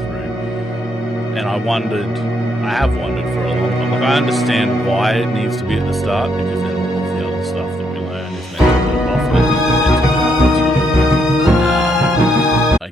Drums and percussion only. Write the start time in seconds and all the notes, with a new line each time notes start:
2.82 taiko
8.61 taiko, tam-tam
9.15 taiko mid
9.50 taiko mid
9.86 taiko
10.04 taiko mid
10.40 taiko
10.76 taiko mid
10.94 taiko
11.11 taiko mid
11.29 taiko mid
11.47 taiko
12.01 taiko mid
12.36 taiko mid
12.71 taiko